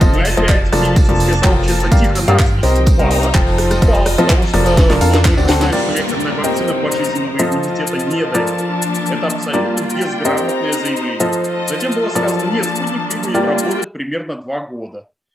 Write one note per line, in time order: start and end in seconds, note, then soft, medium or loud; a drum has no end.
0.00 0.35 F1 medium
0.00 0.17 F3 loud
0.00 0.16 D#4 medium
0.00 1.20 F4 medium
0.00 0.17 F4 medium
0.00 0.17 A4 medium
0.00 0.16 C5 medium
0.00 0.17 C5 medium
0.00 0.73 D#5 medium
0.00 0.17 D#5 loud
0.00 2.20 A5 medium
0.00 kick loud
0.00 closed hi-hat medium
0.00 tambourine medium
0.14 closed hi-hat soft
0.25 open hi-hat loud
0.25 tambourine medium
0.37 0.70 F1 medium
0.37 0.52 F3 medium
0.37 0.52 F4 medium
0.37 0.52 A4 medium
0.37 0.52 C5 medium
0.37 0.52 D#5 loud
0.37 snare medium
0.37 closed hi-hat medium
0.49 kick loud
0.49 snare loud
0.49 clap loud
0.49 closed hi-hat medium
0.49 tambourine medium
0.72 1.06 F1 medium
0.72 1.06 F3 medium
0.72 2.20 D4 medium
0.72 1.06 F4 medium
0.72 1.06 A4 medium
0.72 1.06 A#4 medium
0.72 1.06 D5 loud
0.72 cross-stick medium
0.72 open hi-hat loud
0.72 tambourine medium
0.85 closed hi-hat medium
0.96 3.02 A#3 medium
0.96 kick loud
0.96 closed hi-hat medium
0.96 tambourine medium
1.09 1.42 F1 loud
1.09 1.33 F3 medium
1.09 1.33 F4 medium
1.09 1.33 A4 medium
1.09 1.33 A#4 medium
1.09 1.33 D5 medium
1.09 closed hi-hat soft
1.20 open hi-hat loud
1.20 tambourine medium
1.33 closed hi-hat medium
1.44 1.89 F1 loud
1.44 1.89 F3 medium
1.44 1.89 F4 medium
1.44 1.89 A4 medium
1.44 1.89 A#4 medium
1.44 1.89 G5 loud
1.44 kick loud
1.44 snare loud
1.44 clap loud
1.44 closed hi-hat medium
1.44 open hi-hat medium
1.68 open hi-hat loud
1.68 tambourine medium
1.80 closed hi-hat medium
1.92 2.25 G1 medium
1.92 2.07 G3 medium
1.92 3.01 F4 medium
1.92 2.07 G4 medium
1.92 2.07 A#4 medium
1.92 2.07 D5 medium
1.92 2.07 F5 loud
1.92 kick loud
1.92 closed hi-hat medium
1.92 tambourine medium
2.04 closed hi-hat soft
2.15 open hi-hat loud
2.15 tambourine medium
2.24 2.61 G2 loud
2.24 2.43 G3 medium
2.24 2.43 G4 medium
2.24 2.43 A#4 medium
2.24 2.43 D5 medium
2.24 2.43 F5 loud
2.24 3.02 G5 medium
2.24 snare soft
2.24 closed hi-hat medium
2.39 kick loud
2.39 snare loud
2.39 clap loud
2.39 closed hi-hat medium
2.39 tambourine medium
2.63 2.97 C2 loud
2.63 2.96 C4 medium
2.63 3.97 D#4 medium
2.63 2.96 G4 medium
2.63 2.96 A#4 medium
2.63 2.96 C5 medium
2.63 2.96 D#5 loud
2.63 open hi-hat loud
2.63 tambourine medium
2.69 3.97 C5 medium
2.76 snare soft
2.76 closed hi-hat medium
2.86 kick loud
2.86 closed hi-hat medium
2.86 tambourine medium
2.99 3.32 C2 loud
2.99 3.24 C4 medium
2.99 3.24 G4 medium
2.99 3.24 A#4 medium
2.99 3.24 C5 medium
2.99 3.24 D#5 medium
2.99 3.58 A#5 medium
2.99 closed hi-hat soft
3.10 snare loud
3.10 open hi-hat medium
3.10 open hi-hat loud
3.23 closed hi-hat medium
3.34 3.80 F1 medium
3.34 3.79 F3 medium
3.34 3.79 F4 medium
3.34 3.79 A4 medium
3.34 3.79 C5 medium
3.34 3.79 G5 loud
3.34 kick loud
3.34 clap loud
3.34 closed hi-hat medium
3.34 tambourine medium
3.47 snare loud
3.47 open hi-hat medium
3.58 4.82 F4 medium
3.58 cross-stick medium
3.58 open hi-hat loud
3.67 4.54 D#5 medium
3.67 cross-stick medium
3.67 closed hi-hat medium
3.67 tambourine medium
3.77 5.44 A5 medium
3.82 4.16 F1 medium
3.82 3.98 F3 medium
3.82 3.98 F4 medium
3.82 3.98 A4 medium
3.82 3.98 C5 medium
3.82 3.98 D#5 loud
3.82 kick loud
3.82 closed hi-hat medium
3.82 tambourine medium
3.95 closed hi-hat soft
4.05 cross-stick medium
4.05 snare loud
4.05 open hi-hat loud
4.05 open hi-hat medium
4.18 4.51 F2 loud
4.18 4.33 F3 medium
4.18 4.33 F4 medium
4.18 4.33 A4 medium
4.18 4.33 C5 medium
4.18 4.33 D#5 loud
4.18 closed hi-hat medium
4.29 kick loud
4.29 clap loud
4.29 closed hi-hat medium
4.29 tambourine medium
4.42 snare medium
4.42 closed hi-hat soft
4.42 open hi-hat medium
4.53 4.87 F1 loud
4.53 4.87 F3 medium
4.53 6.01 D4 medium
4.53 4.87 F4 medium
4.53 4.87 A4 medium
4.53 4.87 A#4 medium
4.53 4.87 D5 medium
4.53 cross-stick medium
4.53 open hi-hat loud
4.64 5.25 A#4 medium
4.64 closed hi-hat medium
4.64 tambourine medium
4.77 kick loud
4.77 snare medium
4.77 closed hi-hat medium
4.77 tambourine medium
4.90 4.99 F1 medium
4.90 4.99 F3 medium
4.90 4.99 F4 medium
4.90 4.99 A4 medium
4.90 4.99 A#4 medium
4.90 4.99 D5 medium
4.90 snare medium
4.90 open hi-hat medium
5.01 5.35 F2 loud
5.01 5.17 F4 medium
5.01 5.17 A4 medium
5.01 5.17 A#4 medium
5.01 5.17 F5 medium
5.01 open hi-hat loud
5.01 tambourine medium
5.14 snare medium
5.14 closed hi-hat medium
5.24 kick loud
5.24 snare medium
5.24 snare loud
5.24 clap loud
5.24 closed hi-hat medium
5.24 tambourine medium
5.37 5.47 D2 loud
5.37 5.47 D3 medium
5.37 5.47 C4 medium
5.37 5.47 D4 medium
5.37 5.47 F#4 medium
5.37 5.47 D5 medium
5.37 snare loud
5.37 tambourine medium
5.46 5.70 D2 loud
5.46 5.64 C4 medium
5.46 5.64 D4 medium
5.46 5.64 F#4 medium
5.46 5.64 A4 medium
5.46 6.01 C5 medium
5.46 5.73 F#5 medium
5.46 snare loud
5.46 open hi-hat loud
5.46 tambourine medium
5.61 snare medium
5.61 closed hi-hat medium
5.61 tambourine medium
5.73 6.41 G3 medium
5.73 6.82 F4 medium
5.73 6.41 F4 medium
5.73 6.41 G4 medium
5.73 6.41 A#4 medium
5.73 6.41 D5 medium
5.73 crash medium
5.73 downlifter medium
5.73 cabasa soft
5.96 cabasa medium
6.05 6.82 A#4 medium
6.05 6.82 G5 medium
6.05 cabasa soft
6.20 cabasa soft
6.44 7.37 C4 medium
6.44 7.78 D#4 medium
6.44 7.36 G4 medium
6.44 7.36 A#4 medium
6.44 7.37 C5 medium
6.44 7.37 D#5 medium
6.44 cabasa medium
6.56 cabasa soft
6.66 7.78 C5 medium
6.66 cabasa soft
6.87 7.39 A#5 medium
6.92 cabasa medium
7.04 cabasa soft
7.15 cabasa soft
7.39 8.32 F3 medium
7.39 8.82 F4 medium
7.39 8.32 F4 medium
7.39 8.32 A4 medium
7.39 8.32 C5 medium
7.39 8.32 D#5 medium
7.39 cabasa medium
7.52 cabasa soft
7.57 9.82 A5 medium
7.63 8.34 D#5 medium
7.63 cabasa soft
7.87 cabasa medium
7.99 cabasa soft
8.11 cabasa soft
8.34 9.53 F3 medium
8.34 9.51 F3 medium
8.34 9.51 F4 medium
8.34 9.51 A4 medium
8.34 9.51 A#4 medium
8.34 9.51 D5 medium
8.34 cabasa medium
8.44 9.82 D4 medium
8.44 cabasa soft
8.58 cabasa soft
8.82 cabasa medium
8.88 10.63 A#3 medium
8.95 cabasa soft
9.06 cabasa soft
9.30 cabasa medium
9.42 cabasa soft
9.53 10.22 G3 medium
9.53 10.22 F4 medium
9.53 10.64 F4 medium
9.53 10.22 G4 medium
9.53 10.22 A#4 medium
9.53 10.22 D5 medium
9.53 cabasa soft
9.77 cabasa medium
9.86 10.63 G5 medium
9.86 cabasa soft
10.01 cabasa soft
10.25 11.17 C4 medium
10.25 11.59 D#4 medium
10.25 11.17 G4 medium
10.25 11.17 A#4 medium
10.25 11.17 C5 medium
10.25 11.17 D#5 medium
10.25 cabasa medium
10.38 cabasa soft
10.42 11.20 A#5 medium
10.49 11.59 C5 medium
10.49 cabasa soft
10.73 cabasa medium
10.85 cabasa soft
10.96 cabasa soft
11.20 12.13 F3 medium
11.20 12.63 F4 medium
11.20 12.13 F4 medium
11.20 12.13 A4 medium
11.20 12.13 C5 medium
11.20 12.13 D#5 medium
11.20 cabasa medium
11.33 cabasa soft
11.44 cabasa soft
11.49 12.15 D#5 medium
11.49 13.63 A5 medium
11.68 cabasa medium
11.80 cabasa soft
11.92 cabasa soft
12.15 13.32 F3 medium
12.15 13.34 F3 medium
12.15 13.32 F4 medium
12.15 13.32 A4 medium
12.15 13.32 A#4 medium
12.15 13.32 D5 medium
12.15 cabasa medium
12.28 13.63 D4 medium
12.28 cabasa soft
12.39 cabasa soft
12.63 cabasa medium
12.69 13.84 A#3 medium
12.76 cabasa soft
12.87 cabasa soft
13.11 cabasa medium
13.23 cabasa soft
13.34 13.84 G3 medium
13.34 13.84 F4 medium
13.34 13.84 G4 medium
13.34 13.84 A#4 medium
13.34 13.84 D5 medium
13.34 cabasa soft
13.58 13.84 G5 medium
13.58 cabasa medium
13.71 cabasa soft